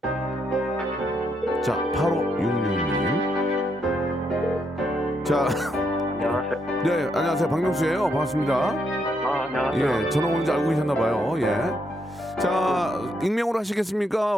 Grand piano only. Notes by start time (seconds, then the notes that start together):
0.03 C2 C3 C4 D#4 G4 C5
0.51 C4 D#4 G4 C5
0.99 D2 D3 C4 D4 F#4 A4
1.46 C4 D4 F#4 A4
1.94 G1 G2 B3 D4 G4 B4
2.41 B3 D4 G4 B4
2.88 B3 D4 G4 B4
3.35 B3 D4 G4 B4
3.82 F1 F2 C4 F4 G#4 C5
4.30 C4 F4 G#4 D#5
4.78 D2 D3 D4 F#4 A4 C5
5.24 D4 F#4 A4 B4
5.73 G1 G2 D4 G4 B4 D5
6.19 D4 G4 B4 D5
6.68 D4 G4 B4 D5
7.15 D4 G4 B4 F5
7.62 C2 C3 D#4 G4 C5 D#5
8.10 D#4 G4 C5 D#5
8.58 D#4 G4 C5 D5
9.05 D#4 G4 C5 D#5
9.53 D2 D3 F#4 A4 C5 D5
10.00 F#4 A4 C5 D5
10.47 F#4 A4 C5 D5
10.95 F#4 A4 C5 E5
11.42 G1 G2 F4 G4 C5 D5
11.71 G5 B5
11.90 G5
12.18 D5 F5
12.37 G1 G2 F4 G4 B4 D5
12.66 G5 B5
12.85 B5 D6
13.13 G5 B5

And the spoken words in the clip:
자, 8566님. 자, 안녕하세요. 네, 안녕하세요. 박명수예요 반갑습니다. 아, 안녕하세요. 예, 전화 오는지 알고 계셨나봐요. 예. 자, 익명으로 하시겠습니까?